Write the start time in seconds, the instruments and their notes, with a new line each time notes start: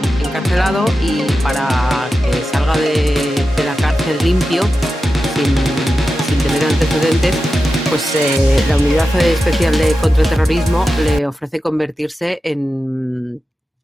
Already playing: tine electric piano D#3 G#3 A#3 C4 G4
0.02 tine electric piano D#3 G#3 A#3 C4 G4, supersaw synth G#3 G#4 G5, synth pluck G5, kick, snare, closed hi-hat
0.24 supersaw synth G#3 G#4 A#4 C5 G5, synth pluck F5, closed hi-hat
0.45 supersaw synth G#3 G#4, kick, snare, closed hi-hat
0.57 synth pluck F5
0.64 tine electric piano D#3 G#3 A#3 C4, supersaw synth G#3 G#4 A#4 C5 G5, closed hi-hat
0.68 tine electric piano G4
0.87 supersaw synth G#3 G#4, synth pluck C5, kick, snare, closed hi-hat
1.08 supersaw synth G#3 G#4 A#4 C5 G5, closed hi-hat
1.18 tine electric piano D#3 G#3 A#3 C4 G#4, synth pluck C5
1.27 tine electric piano D#3 G#3 C4 C#4 D#4, kick, snare, closed hi-hat
1.40 closed hi-hat
1.49 supersaw synth C#4 G#4 C5 D#5 F5, synth pluck C5, closed hi-hat
1.53 closed hi-hat
1.56 closed hi-hat
1.70 synth arpeggio sound G#4, synth pluck D#5, kick, snare, closed hi-hat, riser
1.82 synth arpeggio sound C5
1.91 supersaw synth C#4 G#4 C5 D#5 F5, synth arpeggio sound C#5, synth pluck C#5, snare, closed hi-hat
2.03 synth arpeggio sound G#4
2.12 synth arpeggio sound C5, kick, snare, closed hi-hat
2.23 synth arpeggio sound C#5, synth pluck C#5
2.33 supersaw synth C#4 G#4 C5 D#5 F5, synth arpeggio sound G#4, snare, closed hi-hat
2.44 synth arpeggio sound C5
2.53 supersaw synth C#4 C5 D#5, synth pluck D#5, kick, snare, closed hi-hat
2.65 synth arpeggio sound C5
2.74 supersaw synth C#4 G#4 C5 D#5 F5, synth arpeggio sound C#5, snare, closed hi-hat
2.86 synth arpeggio sound G#4, synth pluck D#5
2.95 synth arpeggio sound C5, kick, snare, closed hi-hat
3.07 synth arpeggio sound C#5, closed hi-hat
3.16 supersaw synth C#4 G#4 C5 D#5 F5, synth arpeggio sound G#4, synth pluck C#5, snare, closed hi-hat, open hi-hat
3.23 closed hi-hat
3.28 synth arpeggio sound C5
3.37 supersaw synth C#4 G#4 C5 D#5 F5, synth arpeggio sound G#4, synth pluck F5, kick, snare, closed hi-hat
3.49 synth arpeggio sound C5
3.58 supersaw synth C#4 G#4 C5 D#5 F5, synth arpeggio sound C#5, synth pluck D#5, snare, closed hi-hat
3.69 synth arpeggio sound G#4
3.78 supersaw synth C#4 C5, synth arpeggio sound C5, kick, snare, closed hi-hat
3.90 synth arpeggio sound C#5, synth pluck D#5
3.99 supersaw synth C#4 G#4 C5 D#5 F5, synth arpeggio sound G#4, snare, closed hi-hat
4.11 synth arpeggio sound C5
4.20 supersaw synth C#4 G#4 C5 D#5 F5, synth arpeggio sound G#4, synth pluck F5, kick, snare, closed hi-hat
4.32 synth arpeggio sound C5
4.41 supersaw synth C#4 G#4 C5 D#5 F5, synth arpeggio sound C#5, snare, closed hi-hat
4.53 synth arpeggio sound G#4, synth pluck F5
4.62 supersaw synth C#4 G#4 C5 F5, synth arpeggio sound C5, kick, snare, closed hi-hat
4.73 synth arpeggio sound C#5, closed hi-hat
4.83 supersaw synth D#4 A#4 C#5 F5 G#5, synth arpeggio sound G#4, synth pluck D#5, snare, closed hi-hat, open hi-hat
4.89 closed hi-hat
4.94 synth arpeggio sound A#4
5.03 supersaw synth D#4 A#4 C#5 F5 G#5, synth arpeggio sound G#4, synth pluck G#5, kick, snare, closed hi-hat
5.15 synth arpeggio sound A#4, snare
5.24 supersaw synth D#4 A#4 C#5 F5 G#5, synth arpeggio sound C#5, synth pluck G5, snare, closed hi-hat
5.36 synth arpeggio sound G#4, snare
5.45 supersaw synth D#4 A#4 C#5 F5 G#5, synth arpeggio sound A#4, kick, snare, closed hi-hat
5.57 synth arpeggio sound C#5, synth pluck G5, snare
5.66 supersaw synth D#4 A#4 C#5 F5 G#5, synth arpeggio sound G#4, snare, closed hi-hat
5.77 synth arpeggio sound A#4, snare
5.87 supersaw synth D#4 C#5 G#5, synth pluck G#5, kick, snare, closed hi-hat
5.98 synth arpeggio sound A#4, snare
6.08 supersaw synth D#4 A#4 C#5 F5 G#5, synth arpeggio sound C#5, snare, closed hi-hat
6.19 synth arpeggio sound G#4, synth pluck G#5, snare
6.28 supersaw synth D#4 A#4 C#5 G#5, synth arpeggio sound A#4, kick, snare, closed hi-hat
6.40 synth arpeggio sound C#5, snare, closed hi-hat
6.49 supersaw synth D#4 A#4 C#5 F5 G#5, synth arpeggio sound G#4, synth pluck G5, snare, closed hi-hat, open hi-hat
6.56 closed hi-hat
6.61 synth arpeggio sound A#4, snare
6.70 supersaw synth D#4 A#4 C#5 G#5, synth pluck G#5, kick, snare, closed hi-hat
6.82 synth arpeggio sound A#4, snare
6.91 supersaw synth D#4 A#4 C#5 F5 G#5, synth arpeggio sound C#5, synth pluck G5, snare, closed hi-hat
7.03 synth arpeggio sound G#4, snare
7.12 supersaw synth D#4 C#5, synth arpeggio sound A#4, kick, snare, closed hi-hat
7.23 synth arpeggio sound C#5, synth pluck G5, snare
7.32 supersaw synth D#4 A#4 C#5 F5 G#5, synth arpeggio sound G#4, snare, closed hi-hat
7.44 synth arpeggio sound A#4, snare
7.53 supersaw synth A#4, synth pluck D#5, kick, snare, closed hi-hat, reverse cymbal
7.65 synth arpeggio sound A#4, snare
7.74 synth arpeggio sound A#4, snare, closed hi-hat
7.86 supersaw synth D#4 A#4 C#5 F5 A#5, synth pluck C#5, synth arpeggio sound D#5, snare
7.95 supersaw synth D#4 A#4 C#5 F5 G5
8.16 supersaw synth D#4 A#4 C#5 F5 C6, closed hi-hat
8.22 closed hi-hat
8.27 closed hi-hat
8.32 closed hi-hat
8.37 808-style bass A#1, supersaw synth A#3 A#4 C5, synth pluck C#5, digital synth lead G#5, kick, closed hi-hat, crash, downlifter
8.58 808-style bass A#1, supersaw synth A#3 A#4 C5 C#5 G#5, synth pluck C5, digital synth lead G#5, snare, closed hi-hat
8.69 kick
8.79 808-style bass A#1, supersaw synth A#3 A#4 C5 C#5 G#5, digital synth lead G#5, closed hi-hat
8.90 synth pluck C5
8.99 808-style bass A#1, supersaw synth A#3 A#4 C5 C#5 G#5, digital synth lead G#5, closed hi-hat
9.20 808-style bass A#1, supersaw synth A#3 A#4 C5 C#5 G#5, synth pluck C#5, snare, closed hi-hat
9.41 808-style bass A#1, supersaw synth A#3 A#4 C5 C#5 G#5, digital synth lead G#5, closed hi-hat
9.53 synth pluck C#5, snare
9.62 808-style bass A#1, supersaw synth A#3 A#4 C5 C#5 G#5, digital synth lead G#5, closed hi-hat
9.73 snare, closed hi-hat
9.83 808-style bass A#1, supersaw synth A#3 A#4 C5 C#5 G#5, synth pluck C5, digital synth lead G#5, closed hi-hat, open hi-hat
9.90 closed hi-hat
10.04 808-style bass A#1, synth pluck F5, digital synth lead G#5, kick, closed hi-hat
10.24 808-style bass A#1, supersaw synth A#3 A#4 C5 C#5 G#5, synth pluck D#5, digital synth lead G#5, snare, closed hi-hat
10.36 kick
10.45 808-style bass A#1, supersaw synth A#3 A#4 C5 C#5 G#5, digital synth lead G#5, closed hi-hat
10.57 synth pluck D#5
10.66 808-style bass A#1, supersaw synth A#3 A#4 C5 C#5 G#5, digital synth lead G#5, closed hi-hat
10.87 808-style bass A#1, supersaw synth A#3 A#4 C5 C#5 G#5, synth pluck F5, digital synth lead G#5, snare, closed hi-hat
11.08 808-style bass A#1, supersaw synth A#3 A#4 C5 C#5 G#5, digital synth lead G#5, closed hi-hat